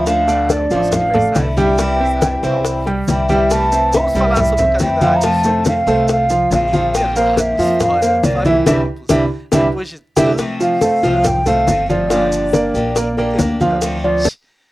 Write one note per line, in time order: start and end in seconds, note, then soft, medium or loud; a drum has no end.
0.00 0.65 D2 medium
0.00 0.20 F3 medium
0.00 0.20 F5 medium
0.06 0.70 D3 medium
0.06 0.70 F3 medium
0.06 0.70 A3 medium
0.06 0.70 D4 medium
0.06 0.53 F5 loud
0.06 high bongo medium
0.06 high conga soft
0.06 maracas medium
0.28 0.63 A3 medium
0.28 0.63 A4 medium
0.28 0.63 D5 medium
0.28 high conga soft
0.28 maracas medium
0.49 0.95 D5 loud
0.49 high bongo medium
0.49 high conga medium
0.49 maracas medium
0.70 1.31 A1 loud
0.70 1.06 F3 medium
0.70 1.12 F3 medium
0.70 1.13 A3 medium
0.70 1.13 D4 medium
0.70 1.06 F5 medium
0.70 high bongo soft
0.70 maracas soft
0.92 1.36 F5 loud
0.92 high bongo medium
0.92 high conga soft
0.92 low conga medium
0.92 maracas medium
1.13 1.49 A3 medium
1.13 1.49 A4 medium
1.13 1.50 D5 medium
1.13 muted steel-string acoustic guitar stroke medium
1.13 high bongo soft
1.13 high conga soft
1.13 low conga medium
1.34 2.37 C2 medium
1.34 1.56 F3 soft
1.34 1.56 A3 soft
1.34 1.56 D4 medium
1.34 1.55 E4 medium
1.34 high bongo soft
1.34 low bongo medium
1.34 high conga medium
1.34 maracas medium
1.57 1.78 F3 medium
1.57 1.75 G3 medium
1.57 1.78 A3 medium
1.57 1.78 D4 medium
1.57 1.77 E4 medium
1.57 1.75 G4 medium
1.57 1.75 G5 medium
1.57 2.83 G5 loud
1.57 high conga medium
1.57 maracas soft
1.77 2.86 C3 medium
1.77 2.44 E3 medium
1.77 2.43 G3 medium
1.77 1.96 G3 medium
1.77 2.43 C4 medium
1.77 2.42 E4 medium
1.77 1.96 G4 medium
1.77 1.96 G5 medium
1.77 high bongo medium
1.77 high conga soft
1.77 maracas medium
2.00 2.35 C4 medium
2.00 2.36 C5 medium
2.00 2.36 E5 medium
2.00 high conga soft
2.22 high bongo medium
2.22 high conga medium
2.22 maracas medium
2.43 3.03 C2 medium
2.43 2.86 E3 medium
2.43 2.85 G3 medium
2.43 2.78 C4 medium
2.43 2.85 C4 medium
2.43 2.85 E4 medium
2.43 2.78 C5 medium
2.43 2.79 E5 medium
2.43 high bongo soft
2.43 high conga soft
2.43 maracas soft
2.65 high bongo medium
2.65 high conga soft
2.65 maracas medium
2.86 3.22 G3 medium
2.86 3.22 G4 medium
2.86 3.22 G5 medium
2.86 muted steel-string acoustic guitar stroke medium
2.86 high bongo soft
2.86 high conga soft
3.07 4.09 C2 medium
3.07 3.28 E3 soft
3.07 3.29 G3 medium
3.07 3.29 C4 soft
3.07 3.29 E4 medium
3.07 3.53 G5 medium
3.07 high bongo soft
3.07 low bongo medium
3.07 high conga medium
3.07 maracas medium
3.29 3.50 E3 medium
3.29 3.65 G3 loud
3.29 3.51 G3 medium
3.29 3.51 C4 medium
3.29 3.50 E4 medium
3.29 3.65 G4 medium
3.29 3.65 G5 medium
3.29 high conga medium
3.29 maracas soft
3.50 4.15 C3 medium
3.50 4.15 E3 medium
3.50 4.16 A3 medium
3.50 4.16 C4 medium
3.50 4.14 E4 medium
3.50 3.96 A5 loud
3.50 high bongo medium
3.50 high conga soft
3.50 maracas medium
3.72 4.07 C4 medium
3.72 4.08 C5 medium
3.72 4.08 E5 medium
3.72 high conga soft
3.72 maracas medium
3.93 4.37 E5 loud
3.93 high bongo medium
3.93 high conga medium
3.93 maracas medium
4.15 4.75 C2 medium
4.15 4.57 E3 medium
4.15 4.51 G3 medium
4.15 4.57 A3 medium
4.15 4.58 C4 medium
4.15 4.57 E4 medium
4.15 4.51 G4 medium
4.15 4.51 G5 medium
4.15 high bongo soft
4.15 maracas soft
4.36 4.78 E5 loud
4.36 high bongo medium
4.36 high conga soft
4.36 low conga medium
4.36 maracas medium
4.57 4.94 C4 medium
4.57 4.94 C5 medium
4.57 4.94 E5 medium
4.57 muted steel-string acoustic guitar stroke medium
4.57 high bongo soft
4.57 high conga soft
4.57 low conga medium
4.57 maracas medium
4.79 5.81 F2 medium
4.79 5.00 E3 soft
4.79 5.01 A3 medium
4.79 5.00 C4 medium
4.79 5.00 E4 soft
4.79 5.18 G5 medium
4.79 high bongo soft
4.79 low bongo medium
4.79 high conga medium
4.79 maracas medium
5.01 5.22 E3 medium
5.01 5.19 F3 medium
5.01 5.22 A3 medium
5.01 5.22 C4 medium
5.01 5.22 E4 medium
5.01 5.19 F4 loud
5.01 5.19 F5 medium
5.01 high conga medium
5.01 maracas soft
5.16 5.26 A#5 medium
5.21 5.86 C3 medium
5.21 5.88 F3 medium
5.21 5.41 F3 medium
5.21 5.87 A3 medium
5.21 5.87 C4 medium
5.21 5.41 F4 medium
5.21 5.86 F4 medium
5.21 5.41 F5 medium
5.21 5.67 A5 loud
5.21 high bongo medium
5.21 high conga soft
5.21 maracas medium
5.43 5.80 A3 medium
5.43 5.80 A4 medium
5.43 5.80 C5 medium
5.43 high conga soft
5.43 maracas medium
5.65 6.07 F5 loud
5.65 high bongo medium
5.65 high conga medium
5.65 maracas medium
5.86 6.47 C2 loud
5.86 6.29 F3 medium
5.86 6.23 A3 medium
5.86 6.29 A3 medium
5.86 6.29 C4 medium
5.86 6.29 F4 medium
5.86 6.23 A4 medium
5.86 6.23 C5 medium
5.86 high bongo soft
5.86 high conga soft
5.86 maracas soft
6.08 6.50 F5 loud
6.08 high bongo medium
6.08 high conga soft
6.08 maracas medium
6.29 6.65 F3 medium
6.29 6.66 F4 medium
6.29 6.66 F5 medium
6.29 muted steel-string acoustic guitar stroke medium
6.29 high bongo soft
6.29 high conga soft
6.29 maracas medium
6.51 7.53 A#1 medium
6.51 6.72 F3 soft
6.51 6.72 A3 medium
6.51 6.73 C4 medium
6.51 6.72 F4 medium
6.51 6.97 F5 loud
6.51 high bongo soft
6.51 low bongo medium
6.51 high conga medium
6.51 maracas medium
6.73 7.08 F3 medium
6.73 6.93 F3 medium
6.73 6.95 A3 medium
6.73 6.94 C4 medium
6.73 6.94 F4 medium
6.73 7.09 F4 medium
6.73 7.09 F5 medium
6.73 high conga medium
6.73 maracas soft
6.94 7.58 F3 medium
6.94 7.58 A#3 medium
6.94 7.61 C4 medium
6.94 7.59 F4 medium
6.94 7.18 G5 loud
6.94 high bongo medium
6.94 high conga soft
6.94 maracas medium
7.16 7.51 A#3 medium
7.16 7.52 A#4 medium
7.16 7.52 C5 medium
7.16 7.38 F5 loud
7.16 high conga soft
7.16 maracas medium
7.37 7.83 E5 loud
7.37 high bongo medium
7.37 high conga medium
7.37 maracas medium
7.58 8.19 F2 loud
7.58 7.94 F3 medium
7.58 8.02 C4 medium
7.58 7.95 F4 medium
7.58 8.02 F4 medium
7.58 7.95 F5 medium
7.58 high bongo soft
7.58 maracas soft
7.62 8.02 A#3 medium
7.80 8.27 F5 loud
7.80 high bongo medium
7.80 high conga soft
7.80 low conga medium
7.80 maracas medium
8.02 8.37 A#3 medium
8.02 8.38 A#4 medium
8.02 8.38 C5 medium
8.02 muted steel-string acoustic guitar stroke medium
8.02 high bongo soft
8.02 high conga soft
8.02 maracas medium
8.23 8.63 C2 medium
8.23 8.44 F3 soft
8.23 8.45 A#3 medium
8.23 8.45 C4 medium
8.23 8.44 F4 medium
8.23 8.49 D5 medium
8.23 high bongo soft
8.23 low bongo medium
8.23 high conga medium
8.23 maracas medium
8.45 8.63 E3 medium
8.45 8.67 A#3 medium
8.45 8.65 C4 medium
8.45 8.63 E4 medium
8.45 8.66 F4 medium
8.45 8.63 E5 medium
8.45 8.67 E5 medium
8.45 high conga medium
8.45 maracas soft
8.66 8.83 C2 loud
8.66 8.80 E3 medium
8.66 8.80 G3 medium
8.66 8.80 C4 loud
8.66 8.81 D4 medium
8.66 8.81 E4 medium
8.66 8.81 G4 medium
8.66 8.81 E5 loud
8.66 high bongo loud
8.66 high conga loud
8.66 maracas loud
9.09 9.26 C2 loud
9.09 9.24 E3 medium
9.09 9.23 G3 medium
9.09 9.23 C4 medium
9.09 9.24 D4 loud
9.09 9.24 E4 medium
9.09 9.24 G4 medium
9.09 9.24 E5 medium
9.09 high bongo loud
9.09 high conga loud
9.09 maracas loud
9.52 9.68 C2 medium
9.52 9.66 E3 medium
9.52 9.66 G3 medium
9.52 9.66 C4 medium
9.52 9.67 D4 loud
9.52 9.66 E4 medium
9.52 9.66 G4 medium
9.52 9.67 E5 loud
9.52 high bongo loud
9.52 high conga loud
9.52 maracas loud
10.16 10.33 C2 medium
10.16 10.31 E3 medium
10.16 10.31 G3 loud
10.16 10.31 C4 loud
10.16 10.31 D4 medium
10.16 10.31 E4 medium
10.16 10.31 G4 loud
10.16 10.31 E5 loud
10.16 high bongo medium
10.16 high conga medium
10.16 maracas loud
10.38 11.02 C3 medium
10.38 11.04 F3 medium
10.38 11.03 A3 medium
10.38 11.03 C4 medium
10.38 11.03 F4 medium
10.38 high bongo medium
10.38 high conga soft
10.38 maracas medium
10.60 10.78 F3 medium
10.60 10.78 F4 medium
10.60 10.78 F5 medium
10.60 11.28 F5 loud
10.60 high conga soft
10.60 maracas medium
10.81 11.00 A3 medium
10.81 11.00 A4 medium
10.81 11.00 C5 medium
10.81 high bongo medium
10.81 high conga medium
10.81 maracas medium
11.03 11.63 C2 medium
11.03 11.38 F3 medium
11.03 11.24 F3 medium
11.03 11.24 A3 medium
11.03 11.24 C4 medium
11.03 11.38 F4 medium
11.03 11.24 F4 medium
11.03 11.39 F5 medium
11.03 high bongo soft
11.03 maracas soft
11.24 11.49 G5 loud
11.24 muted steel-string acoustic guitar stroke medium
11.24 high bongo medium
11.24 high conga soft
11.24 low conga medium
11.24 maracas medium
11.46 11.67 F3 medium
11.46 11.82 A3 medium
11.46 11.67 A3 medium
11.46 11.67 C4 medium
11.46 11.67 F4 medium
11.46 11.82 A4 medium
11.46 11.82 C5 medium
11.46 11.89 F5 loud
11.46 high bongo soft
11.46 high conga soft
11.46 low conga medium
11.46 maracas medium
11.67 12.69 G1 loud
11.67 12.10 F3 soft
11.67 12.10 A3 medium
11.67 12.11 C4 medium
11.67 12.11 F4 medium
11.67 high bongo soft
11.67 low bongo medium
11.67 high conga medium
11.67 maracas medium
11.90 12.07 F3 medium
11.90 12.07 F4 medium
11.90 13.14 D5 medium
11.90 12.07 F5 medium
11.90 high conga medium
11.90 maracas soft
12.10 12.74 D3 medium
12.10 12.46 F3 medium
12.10 12.76 F3 medium
12.10 12.75 A#3 medium
12.10 12.75 D4 medium
12.10 12.46 F4 medium
12.10 12.74 G4 medium
12.10 12.46 F5 medium
12.10 high bongo medium
12.10 high conga soft
12.10 maracas medium
12.32 high conga soft
12.32 maracas medium
12.53 12.89 A#3 medium
12.53 12.89 A#4 medium
12.53 12.89 D5 medium
12.53 high bongo medium
12.53 high conga medium
12.53 maracas medium
12.74 13.35 A#1 medium
12.74 12.96 F3 medium
12.74 12.96 A#3 medium
12.74 12.96 D4 medium
12.74 12.96 G4 medium
12.74 high bongo soft
12.74 high conga soft
12.74 maracas soft
12.96 13.14 A#3 medium
12.96 13.14 A#4 medium
12.96 13.15 D5 medium
12.96 muted steel-string acoustic guitar stroke medium
12.96 high bongo medium
12.96 high conga soft
12.96 maracas medium
13.17 13.38 F3 medium
13.17 13.53 A#3 medium
13.17 13.39 A#3 medium
13.17 13.39 D4 medium
13.17 13.39 G4 medium
13.17 13.53 A#4 medium
13.17 13.54 D5 medium
13.17 high bongo soft
13.17 high conga soft
13.38 14.29 D2 medium
13.38 13.82 F3 soft
13.38 13.82 A#3 medium
13.38 13.82 D4 medium
13.38 13.83 G4 medium
13.38 high bongo soft
13.38 low bongo medium
13.38 high conga medium
13.38 maracas medium
13.60 13.96 F3 medium
13.60 13.96 F4 loud
13.60 13.96 F5 medium
13.60 high conga medium
13.60 maracas soft
13.81 14.29 D3 medium
13.81 14.29 A3 medium
13.81 14.29 C4 medium
13.81 14.29 F4 medium
13.81 high bongo medium
13.81 high conga soft
13.81 maracas medium
14.04 14.22 F3 medium
14.04 14.22 F4 medium
14.04 14.29 D5 loud
14.04 14.22 F5 medium
14.04 high conga soft
14.24 14.29 A3 medium
14.24 14.29 A4 medium
14.24 14.29 C5 medium
14.24 high bongo medium
14.24 maracas medium